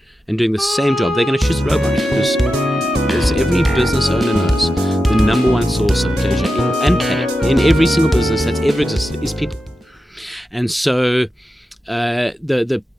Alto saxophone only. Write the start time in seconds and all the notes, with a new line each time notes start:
0.58 G#4
1.43 B4
1.71 C#5
2.47 E5
2.54 D#5
2.96 B4
3.52 A#4
3.94 G#4
5.06 G#4
5.89 B4
6.17 C#5
6.39 D5
6.45 D#5
7.02 B4
7.21 C#5
7.30 B4
7.40 A#4
7.48 B4
7.57 A#4
8.13 A4
8.69 B4
9.17 B4
9.25 C5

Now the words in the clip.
and doing the same job, they're going to choose the robot because, as every business owner knows, the number one source of pleasure in, and pain in every single business that's ever existed is people. And so uh, the the